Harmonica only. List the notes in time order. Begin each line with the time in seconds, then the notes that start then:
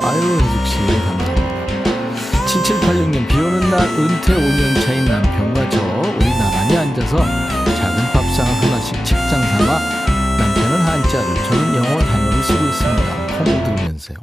Already playing: C5
0.41 A#4
2.34 C5
3.30 E5
3.79 E5
4.29 G5
6.21 A5
7.19 F5
7.67 F5
8.16 A5
9.11 F5
9.60 F5
10.06 E5
11.05 C5
11.36 C5
11.53 E5
11.84 D#5
11.96 D#5
12.02 E5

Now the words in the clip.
아유, 혜숙 씨, 감사합니다. 7786님, 비 오는 날 은퇴 5년 차인 남편과 저, 우리 나란히 앉아서 작은 밥상을 하나씩 책장 삼아 남편은 한자를, 저는 영어 단어를 쓰고 있습니다. 콩을 들으면서요.